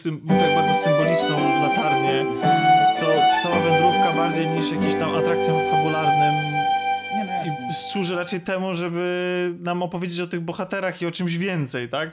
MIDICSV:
0, 0, Header, 1, 3, 480
1, 0, Start_track
1, 0, Key_signature, 1, "major"
1, 0, Tempo, 355240
1, 404, Time_signature, 3, 2, 24, 8
1, 3758, Tempo, 379027
1, 5198, Tempo, 443131
1, 6158, Tempo, 478088
1, 11991, End_track
2, 0, Start_track
2, 0, Title_t, "Violin section"
2, 0, Program_c, 0, 48
2, 407, Note_on_c, 0, 79, 76
2, 1089, Note_off_c, 0, 79, 0
2, 1144, Note_on_c, 0, 74, 65
2, 1360, Note_off_c, 0, 74, 0
2, 1405, Note_on_c, 0, 76, 64
2, 1636, Note_off_c, 0, 76, 0
2, 1637, Note_on_c, 0, 78, 68
2, 1846, Note_off_c, 0, 78, 0
2, 1864, Note_on_c, 0, 79, 69
2, 3000, Note_off_c, 0, 79, 0
2, 3268, Note_on_c, 0, 78, 79
2, 3938, Note_off_c, 0, 78, 0
2, 4011, Note_on_c, 0, 74, 83
2, 4226, Note_off_c, 0, 74, 0
2, 4228, Note_on_c, 0, 78, 76
2, 4448, Note_off_c, 0, 78, 0
2, 4461, Note_on_c, 0, 81, 74
2, 4689, Note_on_c, 0, 79, 74
2, 4695, Note_off_c, 0, 81, 0
2, 5864, Note_off_c, 0, 79, 0
2, 6159, Note_on_c, 0, 79, 69
2, 9530, Note_off_c, 0, 79, 0
2, 11991, End_track
3, 0, Start_track
3, 0, Title_t, "Nylon-string guitar"
3, 0, Program_c, 1, 24
3, 386, Note_on_c, 1, 43, 63
3, 393, Note_on_c, 1, 55, 64
3, 393, Note_on_c, 1, 62, 59
3, 398, Note_on_c, 1, 67, 62
3, 400, Note_on_c, 1, 59, 61
3, 402, Note_on_c, 1, 71, 59
3, 873, Note_off_c, 1, 59, 0
3, 881, Note_off_c, 1, 43, 0
3, 884, Note_off_c, 1, 67, 0
3, 885, Note_off_c, 1, 55, 0
3, 885, Note_off_c, 1, 62, 0
3, 889, Note_off_c, 1, 71, 0
3, 890, Note_on_c, 1, 59, 41
3, 900, Note_on_c, 1, 67, 44
3, 901, Note_on_c, 1, 62, 47
3, 912, Note_on_c, 1, 71, 52
3, 1363, Note_off_c, 1, 59, 0
3, 1373, Note_off_c, 1, 62, 0
3, 1379, Note_off_c, 1, 67, 0
3, 1380, Note_on_c, 1, 59, 49
3, 1385, Note_off_c, 1, 71, 0
3, 1389, Note_on_c, 1, 62, 44
3, 1395, Note_on_c, 1, 67, 49
3, 1402, Note_on_c, 1, 71, 49
3, 1595, Note_off_c, 1, 71, 0
3, 1608, Note_off_c, 1, 67, 0
3, 1612, Note_on_c, 1, 71, 38
3, 1621, Note_off_c, 1, 62, 0
3, 1623, Note_off_c, 1, 59, 0
3, 1625, Note_on_c, 1, 67, 33
3, 1637, Note_on_c, 1, 62, 29
3, 1639, Note_on_c, 1, 59, 33
3, 1847, Note_off_c, 1, 67, 0
3, 1848, Note_off_c, 1, 59, 0
3, 1848, Note_on_c, 1, 48, 63
3, 1849, Note_off_c, 1, 71, 0
3, 1851, Note_off_c, 1, 62, 0
3, 1853, Note_on_c, 1, 60, 59
3, 1856, Note_on_c, 1, 64, 76
3, 1861, Note_on_c, 1, 72, 67
3, 1863, Note_on_c, 1, 67, 65
3, 2300, Note_off_c, 1, 60, 0
3, 2313, Note_off_c, 1, 64, 0
3, 2317, Note_on_c, 1, 60, 46
3, 2320, Note_off_c, 1, 67, 0
3, 2322, Note_off_c, 1, 72, 0
3, 2327, Note_off_c, 1, 48, 0
3, 2329, Note_on_c, 1, 64, 43
3, 2336, Note_on_c, 1, 67, 46
3, 2338, Note_on_c, 1, 72, 39
3, 2549, Note_off_c, 1, 72, 0
3, 2552, Note_off_c, 1, 67, 0
3, 2560, Note_off_c, 1, 64, 0
3, 2565, Note_on_c, 1, 72, 43
3, 2568, Note_off_c, 1, 60, 0
3, 2568, Note_on_c, 1, 67, 41
3, 2576, Note_on_c, 1, 64, 35
3, 2780, Note_off_c, 1, 64, 0
3, 2787, Note_off_c, 1, 67, 0
3, 2789, Note_on_c, 1, 60, 52
3, 2797, Note_on_c, 1, 64, 65
3, 2801, Note_off_c, 1, 72, 0
3, 2803, Note_on_c, 1, 67, 68
3, 2815, Note_on_c, 1, 72, 58
3, 3266, Note_off_c, 1, 60, 0
3, 3266, Note_off_c, 1, 64, 0
3, 3267, Note_on_c, 1, 50, 73
3, 3271, Note_on_c, 1, 57, 56
3, 3274, Note_off_c, 1, 67, 0
3, 3274, Note_on_c, 1, 52, 73
3, 3275, Note_off_c, 1, 72, 0
3, 3279, Note_on_c, 1, 66, 72
3, 3280, Note_on_c, 1, 74, 73
3, 3282, Note_on_c, 1, 64, 57
3, 3740, Note_off_c, 1, 57, 0
3, 3749, Note_off_c, 1, 64, 0
3, 3755, Note_off_c, 1, 52, 0
3, 3757, Note_on_c, 1, 57, 49
3, 3758, Note_off_c, 1, 66, 0
3, 3765, Note_on_c, 1, 64, 44
3, 3776, Note_off_c, 1, 74, 0
3, 3776, Note_on_c, 1, 66, 45
3, 3781, Note_on_c, 1, 74, 43
3, 3803, Note_off_c, 1, 50, 0
3, 3980, Note_off_c, 1, 74, 0
3, 3983, Note_off_c, 1, 66, 0
3, 3991, Note_off_c, 1, 57, 0
3, 3995, Note_off_c, 1, 64, 0
3, 3995, Note_on_c, 1, 74, 41
3, 3998, Note_on_c, 1, 66, 33
3, 4010, Note_on_c, 1, 64, 40
3, 4019, Note_on_c, 1, 57, 30
3, 4204, Note_off_c, 1, 57, 0
3, 4219, Note_off_c, 1, 74, 0
3, 4219, Note_on_c, 1, 57, 48
3, 4220, Note_off_c, 1, 64, 0
3, 4220, Note_off_c, 1, 66, 0
3, 4234, Note_on_c, 1, 66, 54
3, 4236, Note_on_c, 1, 64, 52
3, 4249, Note_on_c, 1, 74, 58
3, 4688, Note_on_c, 1, 43, 57
3, 4692, Note_off_c, 1, 66, 0
3, 4692, Note_on_c, 1, 55, 70
3, 4695, Note_off_c, 1, 57, 0
3, 4695, Note_off_c, 1, 64, 0
3, 4697, Note_off_c, 1, 74, 0
3, 4697, Note_on_c, 1, 67, 72
3, 4700, Note_on_c, 1, 62, 63
3, 4702, Note_on_c, 1, 71, 76
3, 4704, Note_on_c, 1, 59, 71
3, 5179, Note_off_c, 1, 59, 0
3, 5185, Note_on_c, 1, 59, 41
3, 5188, Note_off_c, 1, 62, 0
3, 5194, Note_off_c, 1, 43, 0
3, 5194, Note_on_c, 1, 62, 42
3, 5196, Note_off_c, 1, 71, 0
3, 5200, Note_off_c, 1, 67, 0
3, 5201, Note_on_c, 1, 71, 46
3, 5204, Note_on_c, 1, 67, 47
3, 5407, Note_off_c, 1, 71, 0
3, 5412, Note_off_c, 1, 67, 0
3, 5417, Note_off_c, 1, 59, 0
3, 5419, Note_off_c, 1, 62, 0
3, 5420, Note_on_c, 1, 71, 38
3, 5425, Note_on_c, 1, 67, 42
3, 5430, Note_on_c, 1, 59, 36
3, 5432, Note_on_c, 1, 62, 44
3, 5624, Note_off_c, 1, 59, 0
3, 5630, Note_off_c, 1, 62, 0
3, 5636, Note_off_c, 1, 67, 0
3, 5637, Note_off_c, 1, 71, 0
3, 5637, Note_on_c, 1, 59, 55
3, 5643, Note_on_c, 1, 62, 58
3, 5649, Note_on_c, 1, 67, 55
3, 5650, Note_on_c, 1, 71, 52
3, 5884, Note_off_c, 1, 71, 0
3, 5885, Note_off_c, 1, 67, 0
3, 5892, Note_off_c, 1, 62, 0
3, 5894, Note_off_c, 1, 59, 0
3, 5897, Note_on_c, 1, 71, 44
3, 5898, Note_on_c, 1, 67, 45
3, 5905, Note_on_c, 1, 62, 45
3, 5907, Note_on_c, 1, 59, 39
3, 6097, Note_on_c, 1, 43, 59
3, 6131, Note_off_c, 1, 55, 0
3, 6135, Note_on_c, 1, 55, 62
3, 6150, Note_off_c, 1, 59, 0
3, 6151, Note_off_c, 1, 71, 0
3, 6152, Note_off_c, 1, 67, 0
3, 6155, Note_off_c, 1, 62, 0
3, 6163, Note_on_c, 1, 59, 75
3, 6188, Note_on_c, 1, 62, 73
3, 6213, Note_on_c, 1, 67, 61
3, 6241, Note_on_c, 1, 71, 62
3, 9615, Note_off_c, 1, 43, 0
3, 9651, Note_off_c, 1, 55, 0
3, 9677, Note_off_c, 1, 59, 0
3, 9702, Note_off_c, 1, 62, 0
3, 9727, Note_off_c, 1, 67, 0
3, 9755, Note_off_c, 1, 71, 0
3, 11991, End_track
0, 0, End_of_file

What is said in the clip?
tak bardzo symboliczną latarnię, to cała wędrówka bardziej niż jakiś tam atrakcją fabularnym Nie, no i służy raczej temu, żeby nam opowiedzieć o tych bohaterach i o czymś więcej, tak?